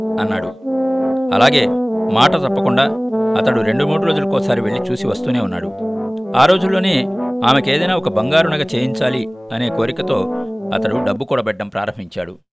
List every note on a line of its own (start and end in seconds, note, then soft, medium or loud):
0.00 0.50 F#2 medium
0.00 0.39 A3 loud
0.35 0.49 C3 medium
0.35 0.50 F#3 soft
0.35 0.50 A3 medium
0.65 1.12 F#2 medium
0.65 1.29 C4 loud
0.98 1.12 C3 medium
0.98 1.12 F#3 medium
0.98 1.12 A3 medium
1.27 1.74 F#2 medium
1.27 1.89 B3 loud
1.59 1.73 C3 medium
1.59 1.73 F#3 medium
1.59 1.73 A3 medium
1.88 2.35 F#2 medium
1.88 2.21 A3 loud
2.19 2.34 C3 medium
2.19 2.47 F#3 medium
2.19 2.35 F#3 medium
2.19 2.35 A3 medium
2.48 2.80 E3 medium
2.48 2.79 G3 loud
2.81 2.95 E3 medium
2.81 2.95 G3 medium
2.81 2.96 A3 medium
2.81 2.96 B3 medium
2.94 3.10 B3 medium
3.11 3.58 B2 medium
3.11 3.72 A3 loud
3.43 3.56 E3 medium
3.43 3.57 G3 medium
3.43 3.57 B3 medium
3.71 4.03 E3 medium
3.71 4.67 G3 loud
4.04 4.18 E3 medium
4.04 4.19 G3 medium
4.04 4.19 B3 medium
4.35 4.83 B2 medium
4.67 4.81 E3 medium
4.67 4.96 F#3 medium
4.67 4.82 G3 medium
4.67 4.82 B3 medium
4.98 5.46 G2 medium
4.98 5.17 G3 medium
5.16 5.49 B3 medium
5.30 5.44 D3 soft
5.30 5.44 G3 soft
5.30 5.45 B3 medium
5.48 5.60 A3 medium
5.61 6.08 G2 medium
5.61 5.68 G3 medium
5.78 6.27 A3 medium
5.93 6.07 D3 medium
5.93 6.07 G3 medium
5.93 6.08 B3 medium
6.23 6.53 E3 medium
6.23 6.42 G3 medium
6.41 6.56 E3 medium
6.54 6.68 E3 soft
6.54 6.68 G3 medium
6.54 6.86 A3 medium
6.54 6.69 B3 medium
6.84 7.31 B2 medium
6.84 7.19 G3 medium
7.15 7.29 E3 medium
7.15 7.30 G3 medium
7.15 7.30 B3 medium
7.15 7.46 B3 medium
7.45 7.92 B2 medium
7.45 7.62 A3 medium
7.60 7.94 G3 medium
7.77 7.91 D3 medium
7.77 7.91 F#3 medium
7.77 7.92 B3 medium
7.92 8.69 F#3 medium
8.07 8.54 F#2 medium
8.39 8.52 D3 medium
8.39 8.53 F#3 medium
8.39 8.53 B3 medium
8.68 9.16 A2 medium
8.68 9.33 A3 medium
9.01 9.15 E3 medium
9.01 9.15 A3 medium
9.01 9.16 C#4 medium
9.31 9.79 A2 medium
9.64 9.78 E3 medium
9.64 9.93 E3 medium
9.64 9.79 A3 soft
9.64 9.79 C#4 medium
9.95 10.43 D3 medium
9.95 10.15 F#3 medium
10.13 10.46 B3 medium
10.28 10.42 F#3 soft
10.28 10.42 A3 soft
10.28 10.43 D4 medium
10.45 10.60 A3 medium
10.58 11.05 A2 medium
10.58 10.74 G3 medium
10.75 10.90 A3 medium
10.91 11.05 F#3 medium
10.91 11.05 A3 medium
10.91 11.16 B3 medium
10.91 11.06 D4 medium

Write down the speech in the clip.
అన్నాడు. అలాగే మాట తప్పకుండా అతడు రెండు మూడు రోజులకోసారి వెళ్ళి చూసి వస్తూనే ఉన్నాడు. ఆ రోజుల్లోనే ఆమెకేదైనా ఒక బంగారు నగ చేయించాలి అనే కోరికతో అతడు డబ్బు కూడబెట్టడం ప్రారంభించాడు.